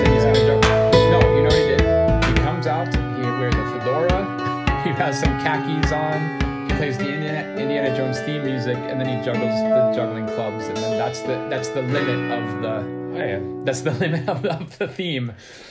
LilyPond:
<<
  \new Staff \with { instrumentName = "Nylon-string guitar" } { \time 4/4 \key b \minor \tempo 4 = 104 b'4. b'2 r8 | r1 | r1 | r1 |
r1 | r1 | }
  \new Staff \with { instrumentName = "Twelve-string acoustic guitar" } { \time 4/4 \key b \minor <a a'>8 b8 e'8 a'8 b8 a'8 e'8 b8 | b,8 d'8 b8 fis'8 d'8 fis'8 b8 fis'8 | cis8 cis'8 b8 g'8 cis'8 g'8 b8 g8 | g8 d'8 a8 g'8 d'8 g'8 a8 g'8 |
a8 e'8 b8 a'8 d'16 e'16 a'8 b8 a'8 | <b, fis d' fis' b'>1 | }
  \new Staff \with { instrumentName = "Upright bass" } { \clef bass \time 4/4 \key b \minor a,,4. a,,4 e,4 a,,8 | r1 | r1 | r1 |
r1 | r1 | }
  \new DrumStaff \with { instrumentName = "Drums" } \drummode { \time 4/4 bd8 tamb8 <hc bd>8 tamb8 bd8 tamb8 bd8. sn16 | bd4 bd4 bd4 bd4 | bd4 bd4 bd4 bd8 bd8 | r4 r4 r4 r4 |
r4 r4 r4 r4 | r4 r4 r4 r4 | }
>>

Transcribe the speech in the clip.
and he's yeah. going to juggle. No, you know what he did? He comes out, he wears a fedora, he has some khakis on, he plays the Indiana Indiana Jones theme music, and then he juggles the juggling clubs, and then that's the that's the limit of the oh yeah that's the limit of, of the theme.